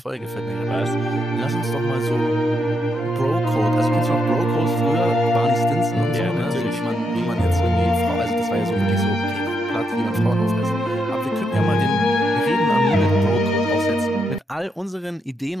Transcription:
0.18 cello A#2, viola D4, violin A#4 G5
0.67 violin G4
1.16 violin A4
1.62 viola F4, violin A#4
2.07 viola D#4
2.52 viola D4
2.98 cello A#2, viola F4, violin C5 F5
3.44 viola D#4
3.92 viola D4
4.41 viola D4, violin A#4 F5
5.95 cello A#2, viola D3, violin A#4 D5
6.20 viola F3
6.45 viola A#3
6.67 viola D4
6.90 viola A#3, violin D#5
7.14 viola F3
7.38 cello F2, viola D3, violin F5
7.63 viola F3
7.85 viola A#3
8.07 viola D4
8.30 viola A#3
8.53 viola F3
8.76 cello G2, viola G3, violin G5
8.99 viola A#3
9.24 viola D4
9.46 viola F4
9.69 viola D4
9.92 viola A#3
10.15 cello A2, viola F3, violin C5
10.39 viola A3
10.62 viola C4
10.86 viola F4
11.09 viola C4
11.31 viola A3
11.53 cello G#2, viola F3, violin A#4 G#5
11.75 viola G#3
12.00 viola A#3
12.22 viola D4
12.46 viola A#3, violin A#5
12.69 viola G#3
12.92 cello G2, viola D#3, violin D#5
13.15 viola G3
13.40 viola A#3
13.65 viola D#4
13.90 viola A#3
14.14 viola G3

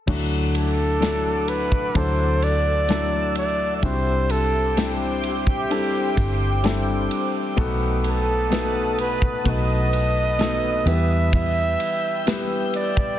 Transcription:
0.07 fingered electric bass D2, grand piano D3 F#3 A3 D4 E4 F#4, ambient pad A4 E5 F#5 D6, kick, crash
0.55 flugelhorn A4, ride
1.00 grand piano F#3 A3 D4 E4 A4, snare, ride
1.48 flugelhorn B4, ride
1.72 kick
1.94 fingered electric bass D2, grand piano F#3 A3 D4 E4 A4, flugelhorn C5, ambient pad E6, kick, ride
2.42 flugelhorn D5, ride
2.88 grand piano F#3 A3 D4 E4 A4, snare, ride
3.35 flugelhorn D5, ride
3.77 flugelhorn D5
3.82 fingered electric bass C2, grand piano C3 G3 C4 D4 E4 F#4, ambient pad C5 G5 D6, flugelhorn C5, kick, ride
3.90 grand piano G4
4.30 flugelhorn A4, ride
4.76 grand piano G3 C4 D4 E4 G4, snare, ride
5.23 flugelhorn G4, ride
5.47 kick
5.70 grand piano G3 C4 D4 E4 A4, ride
6.17 fingered electric bass G1, kick, ride
6.63 grand piano G3 C4 D4 E4 A4, snare, ride
7.11 ride
7.56 fingered electric bass B1, grand piano B2 A3 B3 D#4 F#4 A4, ambient pad B4 F#5 A5 D#6, kick, ride
8.04 flugelhorn A4, ride
8.50 grand piano A3 B3 D#4 F#4 B4, snare, ride
8.98 flugelhorn B4, ride
9.22 kick
9.44 fingered electric bass B1, grand piano A3 B3 D#4 F#4 B4, flugelhorn D#5, kick, ride
9.93 ride
10.39 grand piano A3 B3 D#4 F#4 A4, snare, ride
10.85 fingered electric bass E2, grand piano E3 G3 B3 E4 G4 B4, ambient pad E5 G5 E6, flugelhorn E5, ride
11.33 flugelhorn E5, kick, ride
11.80 ride
12.26 grand piano G3 B3 E4 G4 B4, snare, ride
12.74 flugelhorn D5, ride
12.97 kick

